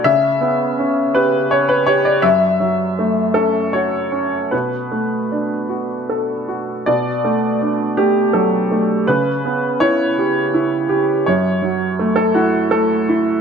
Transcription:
\new Staff \with { instrumentName = "Upright piano" } { \time 3/4 \key b \minor \tempo 4 = 82 << { e''4. b'8 cis''16 b'16 cis''16 d''16 | e''4. a'8 cis''4 | b'2 r4 | d''4. g'8 a'4 |
b'4 cis''2 | cis''4~ cis''16 a'16 fis'8 a'4 | } \\ { cis8 b8 cis'8 g'8 cis'8 g'8 | fis,8 fis8 a8 cis'8 fis'8 cis'8 | b,8 a8 d'8 fis'8 a'8 fis'8 | b,8 a8 d'8 a8 fis8 a8 |
cis8 b8 e'8 g'8 e'8 g'8 | fis,8 fis8 a8 e'8 a8 e'8 | } >> }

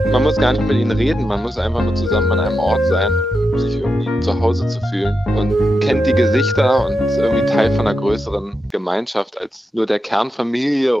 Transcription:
<<
  \new Staff \with { instrumentName = "Alto flute" } { \time 4/4 \key aes \mixolydian \tempo 4 = 138 c''4. r2 r8 | r8 bes'4 des''8 c''8 bes'4 aes'8~ | aes'8 r2. r8 | r8 aes'4 c''4 bes'8 c''8 des''8~ |
des''2. r4 | }
  \new Staff \with { instrumentName = "Reed electric piano" } { \time 4/4 \key aes \mixolydian << { r2 r8 aes''8 f''8 ees''8~ | ees''8 r2. r8 | r2 r8 ees''8 f''8 f''8~ | f''8 r2. r8 |
r1 | } \\ { <aes c' ees' c''>8 r16 <aes c' ees' c''>16 r16 <aes c' ees' c''>4. r4 r16 | <aes c' f' c''>8 r16 <aes c' f' aes'>16 r16 <aes c' f' c''>4. r4 r16 | <bes des' f' des''>8 r16 <bes des' f' aes'>16 r16 <bes des' f' bes'>4. r4 r16 | <aes ees' ges' c''>8 r16 <aes ees' ges' aes'>16 r16 <aes ees' ges' aes'>4. r4 r16 |
<aes des' f' des''>8 r16 <aes des' f' des''>16 r16 <aes des' f' aes'>4. r4 r16 | } >> }
  \new Staff \with { instrumentName = "Fingered electric bass" } { \clef bass \time 4/4 \key aes \mixolydian aes,,8. aes,,8. aes,8 aes,,8 bes,,8 c,8 fes,,8 | f,,8. f,,16 f,8 c,8 ees,8 f,8 f,16 r16 aes,,16 a,,16 | r8. bes,,16 bes,8 f,8 f,8 bes,8 bes,8 g,,8 | aes,,8. aes,,16 aes,8 ees,8 ges,8 aes,8 aes,16 r16 ces,16 c,16 |
des,8. des,16 des8 aes,,8 des8 des,8 des,16 r16 des,16 c,16 | }
>>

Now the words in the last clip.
Man muss gar nicht mit ihnen reden, man muss einfach nur zusammen an einem Ort sein, um sich irgendwie zu Hause zu fühlen und kennt die Gesichter und irgendwie Teil von einer größeren Gemeinschaft als nur der Kernfamilie.